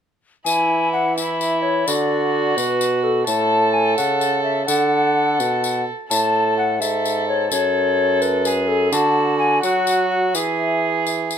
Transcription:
0.45 bassoon E3, violin E4, recorder G#5, tambourine
0.92 recorder F#5
1.17 violin E4, recorder E5, tambourine
1.41 tambourine
1.62 recorder C#5
1.86 bassoon D3, violin F#4, recorder D5, tambourine
2.57 bassoon B2, recorder B4, tambourine
2.81 tambourine
3.04 recorder A4
3.27 bassoon A2, violin A4, recorder A5, tambourine
3.74 recorder G#5
3.97 bassoon C#3, recorder F#5, tambourine
4.21 tambourine
4.44 recorder E5
4.66 bassoon D3, violin A4, recorder F#5, tambourine
5.40 bassoon B2, tambourine
5.64 tambourine
6.10 bassoon A2, violin A4, recorder A5, tambourine
6.58 recorder F#5
6.80 bassoon G#2, violin A4, recorder E5, tambourine
7.05 tambourine
7.28 recorder C#5
7.51 bassoon F#2, violin A4, recorder C#5, tambourine
8.22 recorder B4, tambourine
8.45 violin G#4, tambourine
8.68 recorder A4
8.92 bassoon D3, violin F#4, recorder A5, tambourine
9.38 recorder G#5
9.62 bassoon F#3, violin F#4, recorder F#5, tambourine
9.87 tambourine
10.10 recorder F#5
10.34 bassoon E3, violin G#4, recorder E5, tambourine
11.07 tambourine
11.31 tambourine

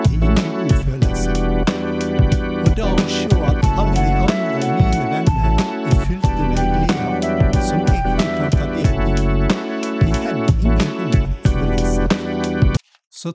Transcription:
0.05 sub bass A1, kick, closed hi-hat
0.21 tonewheel organ A3 C#4 E4 F#4
0.37 snare, clap, closed hi-hat
0.69 sub bass F#1, kick, closed hi-hat
1.02 sub bass E1, tonewheel organ E2 G3 B3 D4 F#4, kick, closed hi-hat
1.35 closed hi-hat
1.67 tonewheel organ E2 G3 B3 D4 F#4, snare, clap, closed hi-hat
2.01 closed hi-hat
2.19 sub bass F#1, kick
2.32 kick, closed hi-hat
2.66 sub bass E1, kick, closed hi-hat
2.83 tonewheel organ E2 G3 B3 D4 F#4
2.98 snare, clap, closed hi-hat
3.30 tonewheel organ E2 G3 B3 D4 F#4, kick, closed hi-hat
3.48 kick
3.62 sub bass F#1, tonewheel organ A3 C#4 E4 F#4, flute A5, kick, closed hi-hat
3.96 flute F#5, closed hi-hat
4.28 flute E5, snare, clap, closed hi-hat
4.61 flute F#5, closed hi-hat
4.80 sub bass A1, kick
4.93 closed hi-hat
5.26 sub bass A1, flute A5, kick, closed hi-hat
5.43 tonewheel organ A3 C#4 E4 F#4
5.59 snare, clap, closed hi-hat
5.91 sub bass F#1, kick, closed hi-hat
6.23 sub bass E1, tonewheel organ E2 G3 B3 D4 F#4, flute A5, kick, closed hi-hat
6.56 flute G5, closed hi-hat
6.89 tonewheel organ E2 F#3 G3 B3 D4, flute F#5, snare, clap, closed hi-hat
7.22 flute E5, closed hi-hat
7.40 sub bass F#1, kick
7.53 flute G5, kick, closed hi-hat
7.85 sub bass E1, flute G5, kick, closed hi-hat
8.04 tonewheel organ E2 G3 B3 D4 F#4
8.17 flute E5, snare, clap, closed hi-hat
8.52 tonewheel organ E2 G3 B3 D4 F#4, kick, closed hi-hat
8.84 sub bass F#1, tonewheel organ A3 C#4 E4 F#4, kick, closed hi-hat
9.17 closed hi-hat
9.50 snare, clap, closed hi-hat
9.83 closed hi-hat
10.01 sub bass A1, kick
10.14 closed hi-hat
10.48 sub bass A1, kick, closed hi-hat
10.65 tonewheel organ A3 C#4 E4 F#4
10.80 snare, clap, closed hi-hat
11.12 sub bass F#1, kick, closed hi-hat
11.45 sub bass E1, tonewheel organ E2 G3 B3 D4 F#4, kick, closed hi-hat
11.78 closed hi-hat
12.10 tonewheel organ E2 G3 B3 D4 F#4, snare, clap, closed hi-hat
12.44 closed hi-hat
12.62 sub bass F#1, kick

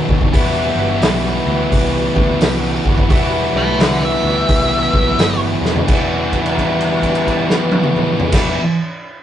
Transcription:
Already playing: distorted electric guitar B2 D#3 F#3 B3 D#4
0.08 picked electric bass D#2, tonewheel organ D#4 F#4 A4 D5, kick
0.21 kick
0.32 picked electric bass E1, distorted electric guitar E3 G3 B3 E4, tonewheel organ F#4 G4 B4 D5, kick, open hi-hat
0.76 picked electric bass G1, tonewheel organ F#4 G4 B4 E5
1.01 picked electric bass B1, tonewheel organ F#4 G4 B4 D5, snare, open hi-hat
1.46 picked electric bass D2, tonewheel organ F#4 G4 B4 E5
1.70 picked electric bass C2, tonewheel organ F#4 G4 B4 D5, kick, open hi-hat
2.14 picked electric bass D2, tonewheel organ F#4 G4 B4 D5, kick
2.41 picked electric bass C2, tonewheel organ F#4 G4 B4 E5, snare, open hi-hat
2.84 picked electric bass G1, tonewheel organ F#4 G4 B4 D5, kick
2.98 kick
3.08 picked electric bass E1, distorted electric guitar E3 G3 B3 E4, tonewheel organ F#4 G4 B4 D5, kick, open hi-hat
3.51 picked electric bass B1, tonewheel organ F#4 G4 B4 D5
3.57 lead electric guitar E5 A5
3.79 picked electric bass C2, tonewheel organ F#4 G4 B4 D5, lead electric guitar A4 D5, snare, open hi-hat
4.05 lead electric guitar E5
4.22 picked electric bass D2, tonewheel organ F#4 G4 B4 D5
4.47 picked electric bass C2, tonewheel organ F#4 G4 B4 D5, kick, open hi-hat
4.92 picked electric bass B1, tonewheel organ F#4 G4 B4 E5, kick
5.16 picked electric bass G1, tonewheel organ F#4 G4 B4 D5, open hi-hat
5.20 snare
5.60 picked electric bass E1, tonewheel organ F#4 G4 B4 D5
5.65 snare
5.76 floor tom
5.84 picked electric bass E1, distorted electric guitar E3 G3, tonewheel organ G4 B4
5.88 distorted electric guitar B3 E4, kick, crash
6.32 kick, crash
6.46 crash
6.58 kick, crash
6.81 crash
7.02 kick, crash
7.15 crash
7.27 kick, crash
7.50 snare
7.72 high tom
7.84 mid tom
7.96 mid tom
8.20 floor tom
8.29 picked electric bass E1, distorted electric guitar E3 G3, tonewheel organ F#4 G4 B4 D5, kick, crash
8.33 distorted electric guitar B3 E4, snare

